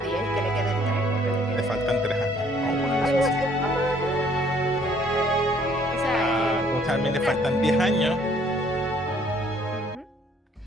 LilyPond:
<<
  \new Staff \with { instrumentName = "Violin section" } { \time 3/4 \key fis \dorian \tempo 4 = 73 gis''8 fis''8 e''2~ | e''4 a''2 | gis''4 gis''4 gis''4 | a''4 a''4 gis''4 | }
  \new Staff \with { instrumentName = "Violin section" } { \time 3/4 \key fis \dorian b'2 dis''8 e''8 | fis''2 cis''4 | e''8 dis''8 cis''4 cis''4~ | cis''2 dis''8 bis'8 | }
  \new Staff \with { instrumentName = "Viola section" } { \time 3/4 \key fis \dorian gis'4 cis''8 b'4. | a'8 gis'8 a'2 | cis''4 cis''4 gis'8 b'8~ | b'4 a'2 | }
  \new Staff \with { instrumentName = "Cello section" } { \time 3/4 \key fis \dorian e'4 b4. r8 | cis'4. e'8 fis'4 | gis'4 e'4. gis8 | a4 fis'4 dis'4 | }
  \new Staff \with { instrumentName = "Double bass section" } { \clef bass \time 3/4 \key fis \dorian gis,,2. | fis,,2. | e,,2. | fis,,4 fis,,4 gis,,4 | }
>>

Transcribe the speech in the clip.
diez y que le queden tres o que le Le queden. faltan 3 años. Vamos a poner eso así. Vamos a- O sea, Ah, que. entonces a mí le faltan 10 años. Ujú.